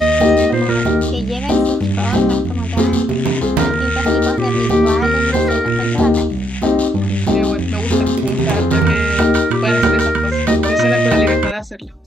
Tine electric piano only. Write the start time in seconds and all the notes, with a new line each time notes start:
Already playing: D#2
0.52 A#2
0.68 A#2
0.85 D#2
1.16 C2
1.81 G2
1.97 G2
2.13 C2
2.45 F2
3.09 C3
3.25 C3
3.41 C2
3.58 D2
3.73 D#2
4.38 A#2
4.54 A#2
4.69 D#2
5.02 D#2
5.66 A#2
5.82 A#2
5.98 D#2
6.30 C2
6.94 G2
7.10 G2
7.26 C2
7.58 F2
8.22 C3
8.39 C3
8.54 F2
8.86 D#2
9.50 A#2
9.67 A#2
9.82 D#2
10.15 D#2
10.78 A#2
10.95 A#2
11.11 D#2
11.43 C2